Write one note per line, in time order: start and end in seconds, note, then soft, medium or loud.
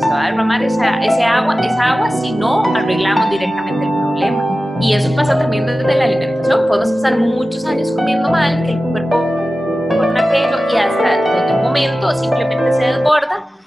0.03 1.55 A2 medium
0.03 0.81 A5 medium
0.31 0.72 A3 soft
0.59 0.81 E3 soft
0.59 0.81 C4 soft
0.59 0.81 B4 medium
0.84 1.07 E3 soft
0.84 1.09 G5 medium
1.08 1.31 E3 medium
1.08 1.31 C4 medium
1.08 1.31 B4 medium
1.08 1.59 E5 loud
1.34 1.59 A3 soft
1.58 3.13 B2 medium
1.58 2.63 F#5 loud
1.84 2.10 D#3 medium
2.11 2.35 D#3 soft
2.11 2.35 B3 medium
2.11 2.35 F#4 medium
2.39 2.64 B3 medium
2.64 2.88 D#3 medium
2.64 2.88 B3 medium
2.64 2.89 F#4 medium
2.64 3.17 B5 loud
2.92 3.17 D#3 medium
3.17 4.74 G2 medium
3.17 4.23 A5 loud
3.44 3.86 G3 medium
3.69 3.94 D3 medium
3.69 3.94 B3 medium
3.69 3.94 G4 medium
3.96 4.21 D3 soft
4.22 4.47 D3 medium
4.22 4.47 B3 medium
4.22 4.47 G4 medium
4.22 4.77 G5 medium
4.48 4.76 G3 medium
4.75 6.42 C3 medium
5.03 5.27 D#3 medium
5.29 5.55 D#3 soft
5.29 5.54 C4 soft
5.29 5.56 G4 soft
5.29 5.86 D#5 medium
5.55 5.84 C4 soft
5.84 6.12 D#3 soft
5.84 6.12 C4 soft
5.84 6.13 G4 medium
5.84 6.42 C5 medium
6.15 6.46 D#3 soft
6.44 8.26 A2 medium
6.44 7.07 C5 medium
6.76 7.27 A3 soft
7.06 7.36 E3 soft
7.06 7.36 C4 soft
7.06 7.36 A4 soft
7.06 8.00 B4 medium
7.37 7.66 E3 soft
7.67 7.96 E3 soft
7.67 7.96 C4 soft
7.67 7.97 A4 soft
7.98 8.29 A3 soft
7.98 8.29 F#5 medium
8.27 9.87 E1 medium
8.27 9.87 E2 medium
8.27 9.11 E5 medium
8.58 9.02 E3 medium
8.84 9.28 B3 soft
9.11 9.56 E4 medium
9.11 9.92 D5 medium
9.39 9.82 G4 medium
9.67 9.93 E3 medium
9.90 11.45 A1 medium
9.90 11.45 A2 medium
9.90 10.05 C#5 loud
10.03 10.18 D5 medium
10.19 10.62 E3 medium
10.19 10.33 E5 loud
10.30 10.45 C#5 loud
10.44 10.87 B3 medium
10.44 10.58 D5 loud
10.57 10.71 C#5 loud
10.72 11.14 E4 medium
10.72 10.86 B4 medium
10.84 10.98 G4 loud
10.99 11.40 B3 medium
10.99 11.25 A4 loud
11.25 11.51 E3 medium
11.25 11.51 F#5 loud
11.49 13.09 C2 medium
11.49 13.09 C3 medium
11.49 12.31 E5 medium
11.77 12.20 C4 medium
12.04 12.48 E4 soft
12.31 12.75 C4 medium
12.31 12.59 D5 medium
12.58 13.03 E4 medium
12.58 13.09 C5 medium
12.86 13.09 C4 soft